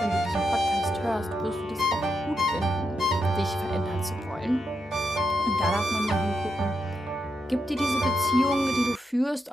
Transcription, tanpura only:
0.00 0.29 D2 medium
0.00 0.85 G2 medium
0.00 1.40 D3 medium
0.29 2.53 D2 medium
0.85 3.10 G2 medium
1.40 1.98 D3 medium
1.98 3.78 D3 medium
2.54 4.93 D2 medium
3.10 3.24 G2 medium
3.24 5.50 G2 medium
3.78 4.36 D3 medium
4.36 6.09 D3 medium
4.93 7.23 D2 medium
5.50 7.78 G2 medium
6.09 6.66 D3 medium
6.66 8.35 D3 medium
7.23 8.95 D2 medium
7.79 8.95 G2 medium
8.35 8.91 D3 medium
8.91 8.95 D3 medium

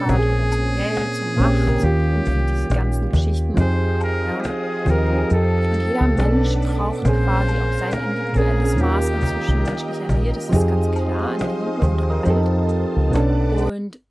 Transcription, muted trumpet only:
0.00 0.12 A4 loud
0.10 1.85 G#4 loud
1.84 3.14 G4 loud
3.60 3.99 C5 loud
4.03 4.42 A#4 loud
4.40 4.48 G4 medium
4.46 4.91 G#4 medium
4.90 5.32 A#4 medium
5.33 6.58 A4 medium
7.06 7.94 C5 loud
7.93 8.38 A#4 medium
8.37 8.82 G#4 medium
8.81 10.10 G4 loud

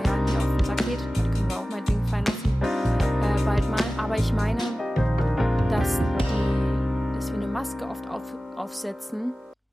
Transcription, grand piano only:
0.04 1.40 G3 medium
0.04 1.40 C4 medium
0.04 1.41 D4 medium
0.04 1.41 D#4 medium
0.04 1.42 A#4 medium
2.61 2.97 G3 medium
2.61 2.97 C4 medium
2.61 2.97 D4 medium
2.61 2.98 D#4 medium
2.61 2.98 F4 medium
2.99 4.44 G3 medium
2.99 4.45 C4 medium
2.99 4.45 D4 medium
2.99 4.46 D#4 medium
2.99 4.46 A#4 medium
4.79 4.96 G4 soft
4.79 4.96 D#5 soft
4.98 5.18 D#4 soft
4.98 5.18 C5 medium
5.20 5.37 D4 soft
5.20 5.38 A#4 medium
5.37 5.75 G#3 medium
5.37 5.76 C4 medium
5.37 5.76 D4 medium
5.37 5.76 F4 medium
5.37 5.77 A#4 medium
5.78 6.17 G#3 medium
5.78 6.16 C4 medium
5.78 6.18 D4 medium
5.78 6.18 F4 medium
5.78 6.19 G4 medium
6.15 9.37 G3 medium
6.15 9.39 C4 medium
6.21 9.43 D4 medium
6.21 9.46 D#4 medium
6.27 9.49 A#4 medium

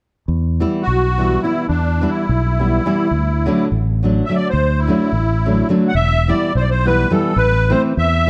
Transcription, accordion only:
0.82 1.42 F#4 medium
1.42 1.66 E4 medium
1.68 2.10 D4 medium
2.08 3.66 E4 medium
4.25 4.36 E5 medium
4.36 4.48 D5 medium
4.50 4.80 C5 medium
4.79 5.68 E4 medium
5.88 5.95 F#5 medium
5.95 6.30 E5 loud
6.28 6.53 D5 medium
6.56 6.64 C5 medium
6.62 6.70 D5 medium
6.70 6.86 C5 medium
6.86 7.12 B4 loud
7.11 7.37 A4 medium
7.37 7.71 B4 loud
7.70 7.82 C5 medium
7.98 8.29 E5 loud

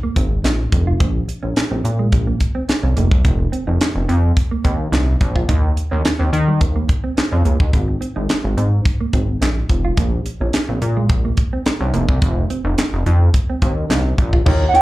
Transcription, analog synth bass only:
0.16 0.40 G#1 medium
0.44 0.67 A#1 medium
0.72 0.96 F1 loud
1.00 1.24 A#1 medium
1.43 1.54 A#1 medium
1.71 1.82 A#1 medium
1.85 2.08 A#2 medium
2.12 2.36 A#1 medium
2.83 2.94 C2 medium
2.97 3.09 F1 loud
3.11 3.22 C2 medium
3.25 3.48 F1 loud
3.67 3.78 F1 medium
3.95 4.06 F1 medium
4.09 4.32 F2 loud
4.65 4.88 D#2 medium
4.92 5.16 C2 medium
5.21 5.44 A#1 loud
5.49 5.72 D#2 loud
5.92 6.03 D#2 medium
6.20 6.31 D#2 medium
6.33 6.62 D#3 loud
6.61 6.84 D#2 medium
7.32 7.43 F2 medium
7.45 7.58 C#2 medium
7.60 7.71 D#2 medium
7.73 7.97 G#1 loud
8.16 8.27 G#1 medium
8.44 8.55 G#1 medium
8.57 8.81 G#2 medium
9.13 9.37 G#1 medium
9.41 9.65 A#1 medium
9.69 9.93 F1 medium
9.97 10.21 A#1 loud
10.41 10.52 A#1 medium
10.68 10.79 A#1 medium
10.82 11.05 A#2 medium
11.10 11.33 A#1 medium
11.80 11.92 C2 medium
11.93 12.06 F1 loud
12.09 12.20 C2 medium
12.22 12.45 F1 loud
12.65 12.76 F1 loud
12.93 13.04 F1 medium
13.06 13.29 F2 loud
13.62 13.85 D#2 medium
13.90 14.13 C2 medium
14.18 14.42 A#1 loud
14.46 14.70 D#2 medium

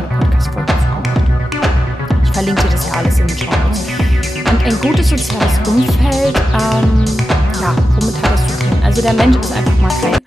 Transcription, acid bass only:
0.10 0.20 B2 medium
0.21 0.28 B2 medium
0.34 0.43 B2 medium
0.45 0.49 D3 medium
0.58 0.64 D3 medium
0.69 0.73 D3 medium
0.81 0.94 B2 medium
0.92 0.99 E3 medium
1.05 1.14 B2 medium
1.16 1.23 B2 medium
1.28 1.38 B2 medium
1.40 1.46 B2 medium
1.52 1.65 D4 loud
1.63 1.67 B2 medium
1.76 1.85 B2 medium
1.87 1.94 B2 medium
1.99 2.05 C#3 medium
2.10 2.17 B2 medium
2.23 2.32 B2 medium
2.34 2.38 D3 medium
2.46 2.53 D3 medium
2.58 2.62 B1 loud
2.70 2.83 B2 medium
2.81 2.88 E3 medium
2.94 3.03 B2 medium
3.05 3.12 B2 medium
3.17 3.27 B2 medium
3.28 3.33 D3 medium
3.41 3.45 B2 loud
3.52 3.66 D3 medium
3.65 3.77 A3 medium
3.76 3.83 E3 medium
3.88 3.97 B2 medium
3.99 4.06 B2 medium
4.12 4.21 B2 medium
4.23 4.27 D3 medium
4.36 4.42 D3 medium
4.47 4.51 B1 medium
4.59 4.72 B2 medium
4.70 4.77 E3 medium
4.83 4.92 B2 medium
4.94 5.01 B2 medium
5.06 5.16 B2 medium
5.18 5.22 D3 medium
5.30 5.34 B2 loud
5.41 5.55 D3 medium
5.54 5.66 A3 medium
5.65 5.72 E3 medium
5.77 5.86 B2 medium
5.88 5.95 B2 medium
6.01 6.10 B2 medium
6.12 6.16 D3 medium
6.24 6.31 D3 medium
6.35 6.40 B1 loud
6.48 6.61 B2 medium
6.59 6.66 E3 medium
6.72 6.81 B2 medium
6.83 6.90 B2 medium
6.95 7.05 B2 medium
7.06 7.11 D3 medium
7.19 7.23 B2 loud
7.30 7.44 D3 medium
7.43 7.55 A3 medium
7.54 7.61 E3 medium
7.66 7.75 B2 medium
7.77 7.84 B2 medium
7.90 7.99 B2 medium
8.01 8.05 D3 medium
8.13 8.20 D3 medium
8.25 8.29 B1 loud
8.37 8.50 B2 medium
8.48 8.55 E3 medium
8.61 8.70 B2 medium
8.72 8.79 B2 medium
8.84 8.94 B2 medium
8.96 9.00 D3 medium
9.08 9.12 B2 loud
9.19 9.33 D3 medium
9.32 9.44 A3 medium
9.43 9.50 E3 medium
9.55 9.64 B2 medium
9.66 9.73 B2 medium
9.79 9.88 B2 medium
9.90 9.94 D3 medium
10.03 10.09 D3 medium
10.14 10.18 B1 loud

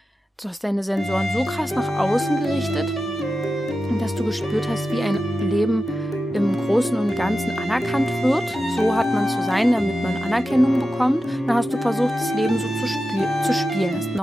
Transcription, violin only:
0.97 1.67 F5 medium
1.72 2.41 G5 medium
2.47 2.98 E5 medium
2.96 3.24 D5 medium
3.23 3.72 C5 medium
3.71 4.45 A#4 medium
4.43 5.88 D5 medium
6.36 7.10 C#5 medium
7.09 7.80 F5 medium
7.80 8.55 F5 medium
8.54 8.79 A#5 medium
8.77 9.53 G5 medium
9.51 9.75 F5 medium
9.76 10.46 F5 medium
10.48 11.43 C#5 medium
11.72 12.50 G5 medium
12.48 13.18 A5 medium
13.19 13.71 G5 medium
13.70 13.93 F5 medium
13.92 14.18 E5 medium

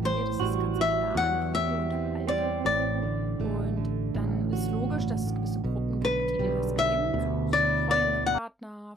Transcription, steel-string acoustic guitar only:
0.00 1.15 A2 medium
0.00 0.77 E3 medium
0.00 0.41 G3 soft
0.42 2.28 G3 soft
0.78 2.61 E3 medium
1.16 2.65 E2 medium
1.54 2.61 G4 medium
1.92 2.61 C4 medium
2.29 2.66 G3 medium
2.65 3.02 A2 medium
3.02 3.76 D3 medium
3.41 5.61 A3 soft
3.77 6.00 D3 medium
4.14 5.26 A2 medium
4.53 5.60 F#4 medium
4.89 5.27 G2 medium
5.27 5.63 A2 medium
5.64 6.02 B2 medium
6.01 6.75 D3 medium
6.40 8.27 G3 medium
6.76 8.38 D3 medium
7.13 8.38 B2 medium
7.53 8.38 E4 medium
7.90 8.38 B3 medium
8.28 8.38 G3 medium

